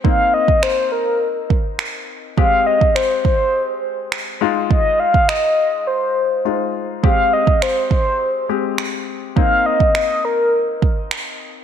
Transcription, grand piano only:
X:1
M:4/4
L:1/8
Q:1/4=103
K:Ab
V:1 name="Grand piano"
[B,CE]8 | [A,CG]6- [A,CG] [A,EF]- | [A,EF]6 [A,EF]2 | [A,CG]4- [A,CG] [A,CG]3 |
[B,CE]8 |]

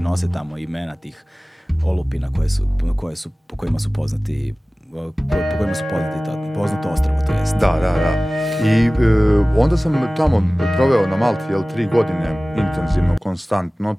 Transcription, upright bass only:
X:1
M:4/4
L:1/16
Q:"Swing 16ths" 1/4=91
K:Fphr
V:1 name="Upright bass" clef=bass
F,,2 z8 E,,2 C,,2 G,,,2- | G,,,2 z4 A,,,4- A,,, z4 D,, | E,,2 z8 D,,2 A,,,2 A,,,2- | A,,,2 z4 B,,,4- B,,, z3 F,,2- |
F,,2 z8 E,,2 C,,2 G,,,2 |]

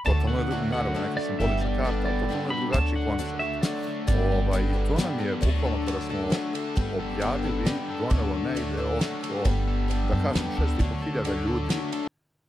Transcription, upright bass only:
X:1
M:3/4
L:1/8
Q:1/4=134
K:D
V:1 name="Upright bass" clef=bass
D,,4 z2 | G,,,4 z2 | D,,4 z2 | G,,,4 z2 |
D,,4 z2 | G,,,4 z2 | D,,4 z2 | G,,,3 F,, E,, D,, |
D,,4 z2 |]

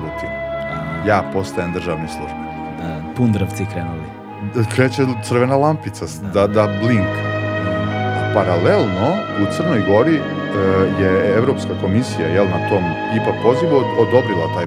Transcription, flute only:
X:1
M:3/4
L:1/16
Q:1/4=64
K:G#m
V:1 name="Flute"
e6 g2 =g3 g | =g3 z ^g6 z2 | d6 f2 e4 | d4 c6 z2 |
g6 b2 a4 |]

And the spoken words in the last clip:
rutinu. A. Ja postajem državni službenik. Da, da pundravci krenuli. Kreće crvena lampica da, da, da blinka. A paralelno u Crnoj Gori uh, je Evropska komisija jel, na tom IPA pozivu od, odobrila taj